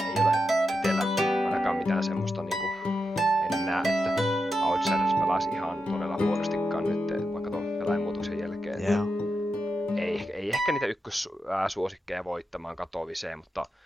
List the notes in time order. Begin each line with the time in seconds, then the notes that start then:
Already playing: G3 C#4 G4
0.00 A#5
0.15 A2 A5
0.33 G5
0.49 E5
0.68 G5
0.84 G3 E5
1.01 B4
1.17 E3 B3 G4
1.51 C#4
1.85 G3
2.16 A2
2.51 B5
2.85 G3
3.16 E3 A5
3.50 C#4 G5
3.84 G3 E5
4.16 A2 B4
4.52 A4
4.85 G3 A4
5.17 E3
5.52 C#4
5.86 G3
6.18 E2 E3 G#3 D4 G#4
6.85 G#3
7.18 E3
7.53 D4
7.87 G#3
8.20 E2
8.88 G#3
9.19 E3
9.54 D4
9.88 G#3
10.20 E2
10.53 B5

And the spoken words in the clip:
Ei ole itsellä ainakaan mitään semmoista, niin kuin, en näe, että Outsiders pelasi ihan todella huonostikaan nyt, vaikka tuon pelaajan muutoksen jälkeen. Yeah. Ei, ei ehkä niitä ykkössuosikkeja voittamaan katoviseen, mutta